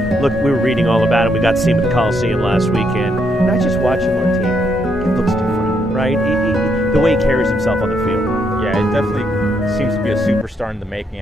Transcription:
Already playing: G#3 D#5
0.11 A2 C#5 F#5
0.34 E4
0.55 C#4
0.78 E3
0.98 C#5 E5
1.19 E4
1.41 C#4
1.63 E3
1.83 B2 B4 D#5
2.08 F#4
2.29 B3 G#4
2.53 F#3
2.75 F#4 D#5 G#5
2.97 F#4
3.18 B3 D#5
3.39 F#3
3.60 B3 C#5 D#5 F#5
3.80 F#4
4.02 B3
4.23 F#3
4.43 B4 D#5 F#5
4.64 F#4
4.84 B3 G#4
5.05 F#3
5.27 A2 A4 F#5 A5
5.48 D#4
5.69 B3
5.91 B4
6.12 C#5
6.34 D#4
6.54 B3 B4 G#5 B5
6.76 B4
6.95 A2 C#5 A5
7.18 D#4
7.39 B3
7.60 B4
7.81 A4
8.05 D#4
8.27 B3 F#4
8.51 B4
8.73 G#2 G#4 G#5 B5
8.96 E4
9.18 B3 B4
9.41 G#3
9.60 D#5
9.84 E4
10.04 B3 C#5
10.26 G#3

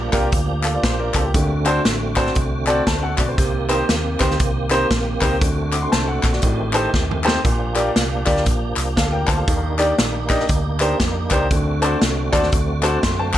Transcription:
Already playing: F3 A#3 D4 G4
0.12 C2 A#3 D4 F4 G4 A#4, kick, clap, closed hi-hat
0.32 D2, kick, closed hi-hat
0.64 A4 F5, clap, closed hi-hat
0.74 F4 D5
0.83 A#1 C5, kick, snare, closed hi-hat
1.00 D4 A#4
1.14 C#2 C4 A4, kick, clap, closed hi-hat
1.25 A#3 G4
1.34 D2 D3 A3 C4 F#4, kick, closed hi-hat
1.65 C4 D4 F#4 A4 C5, clap, closed hi-hat
1.85 A1, snare, closed hi-hat
2.16 C4 D4 F#4 A4 C5, kick, snare, clap, closed hi-hat
2.26 snare
2.35 C2, kick, closed hi-hat
2.67 C4 D4 F#4 A4 D5, clap, closed hi-hat
2.87 D2 C5 A5, kick, snare, closed hi-hat
3.03 A4 F#5
3.18 B1 F#4 D5, kick, clap, closed hi-hat
3.28 C5
3.38 C2 C3 D#3 A#3 G4, kick, closed hi-hat
3.69 C4 D#4 G4 A#4 C5, clap, closed hi-hat
3.89 D#2, snare, closed hi-hat
4.20 D2 C4 D#4 G4 A#4 C5, kick, snare, clap, closed hi-hat
4.31 snare
4.39 C2, kick, closed hi-hat
4.70 C4 D#4 G4 A#4 C5, clap, closed hi-hat
4.91 A#1, kick, snare, closed hi-hat
5.21 C#2 C4 D#4 G4 A#4 C5, kick, clap, closed hi-hat
5.40 D2 D3 A3 C4 F#4, kick, closed hi-hat
5.72 F#5 D6, clap, closed hi-hat
5.82 C6
5.92 C2 C5 A5, snare, closed hi-hat
6.07 A4 F#5
6.23 A#1, kick, snare, clap, closed hi-hat
6.33 F#4 D5, snare
6.42 A1 A2 D#3 G4, kick, closed hi-hat
6.73 C4 D#4 G4 A4 C5, clap, closed hi-hat
6.94 D#2, kick, snare
7.11 mid tom
7.24 C4 D#4 G4 A4 C5, snare, clap
7.44 A#1 A#2 F3 A#3 D4, kick, closed hi-hat
7.75 D4 F4 G4 A#4 D5, clap, closed hi-hat
7.96 C2, snare, closed hi-hat
8.25 D2 D4 F4 G4 A#4 D5, kick, snare, clap, closed hi-hat
8.37 snare
8.46 A#1, kick, closed hi-hat
8.77 C2, clap, closed hi-hat
8.96 D2 A4 F5, kick, snare, closed hi-hat
9.12 A#4 G5
9.27 D2 C5 A5, kick, clap, closed hi-hat
9.37 A4 F5
9.47 D#2 D#3 A#3 D#4, kick, closed hi-hat
9.78 D4 D#4 G4 A#4 D5, clap, closed hi-hat
9.98 A#1, snare, closed hi-hat
10.29 D4 D#4 G4 A#4 D#5, kick, snare, clap, closed hi-hat
10.40 snare
10.49 D2, kick, closed hi-hat
10.80 D4 D#4 G4 A#4 C5, clap, closed hi-hat
11.00 F2, kick, snare, closed hi-hat
11.31 C#2 D4 D#4 G4 A#4 C5, kick, clap, closed hi-hat
11.50 D2 D3 A3 C4 F#4, kick, closed hi-hat
11.82 D4 F#4 A4 C5 D5, clap, closed hi-hat
12.02 C2, snare, closed hi-hat
12.32 D#2 D4 F#4 A4 C5 D5, kick, snare, clap, closed hi-hat
12.43 snare
12.52 D2, kick, closed hi-hat
12.83 D4 F#4 A4 C5 D5, clap, closed hi-hat
13.03 F#2 C6, kick, snare, closed hi-hat
13.19 C5 A5
13.34 F#5, kick, clap

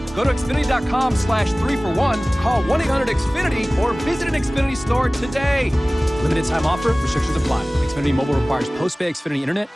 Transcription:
Already playing: D3 A3 B3 D4 E4 A4
0.24 E1 B3 D4 E4 A4, kick, snare
0.53 E1 B3 D4 E4 A4, kick, snare, crash
1.11 F#2 E3 F#3 A3 E4 F#4 G#4 A4, kick, closed hi-hat, crash, tambourine
1.28 snare
1.40 A3 C#4 E4 G#5, kick, closed hi-hat, tambourine
1.57 E2, closed hi-hat
1.69 snare, clap, closed hi-hat, tambourine
1.86 F#2 A3 E4 F#4 G#4
1.98 F#2 C#5, closed hi-hat, tambourine
2.15 closed hi-hat
2.26 E2, kick, closed hi-hat, tambourine
2.55 A3 C#4 E4 G#4, kick, closed hi-hat, tambourine
2.73 E2 A3 E4 F#4 G#4, closed hi-hat
2.84 C#2 B4, snare, clap, closed hi-hat, tambourine
3.13 G#1 A3 E4 F#4 G#4, kick, open hi-hat
3.31 closed hi-hat
3.42 A1 C#3 A3 B3 C#4 E4 G#4 A4 G#5, closed hi-hat, tambourine
3.59 snare
3.71 C#2 A3 B3 C#4 E4 G4 G#4, kick, closed hi-hat, tambourine
3.79 G#5
3.89 closed hi-hat
4.00 A3 B3 C#4 G#4, snare, clap, closed hi-hat, tambourine
4.29 A1 G#4, closed hi-hat, tambourine
4.46 A3 B3 C#4 G#4, closed hi-hat
4.57 A1 F#4, kick, closed hi-hat, tambourine
4.86 A2 B3 C#4 E4 G#4, kick, closed hi-hat, tambourine
5.04 kick, closed hi-hat
5.15 snare, clap, closed hi-hat, tambourine
5.44 A1 A3 B3 C#4 G#4, kick, open hi-hat
5.61 C#2, closed hi-hat
5.73 D2 D3 F#3 B3 D4 E4 F#4 A4, kick, closed hi-hat, tambourine
5.90 snare
6.02 B3 E4 F#4 A4, kick, closed hi-hat, tambourine
6.19 C#2, closed hi-hat
6.31 snare, clap, closed hi-hat, tambourine
6.48 D2 B3 D4 E4 F#4
6.59 D2 C#5, closed hi-hat, tambourine
6.77 closed hi-hat
6.88 C#2, kick, closed hi-hat, tambourine
7.17 B3 E4 F#4 A4, kick, closed hi-hat, tambourine
7.34 C#2 B3 D4 E4 F#4, closed hi-hat
7.46 B1 B4, snare, clap, closed hi-hat, tambourine
7.75 D2 B3 D4 E4 F#4, kick, open hi-hat
7.92 closed hi-hat
8.03 E2 D3 A3 B3 D4 E4 F#4 A4, closed hi-hat, tambourine
8.21 snare
8.32 A2 B3 D4 E4 F#4 A4, kick, closed hi-hat, tambourine
8.50 closed hi-hat
8.56 B4
8.61 B3 D4 E4 A4, snare, clap, closed hi-hat, tambourine
8.75 G#4
8.83 A4

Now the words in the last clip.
Go to Xfinity.com slash three for one, call 1 800 Xfinity, or visit an Xfinity store today. Limited time offer, restrictions apply. Xfinity Mobile requires post pay Xfinity Internet.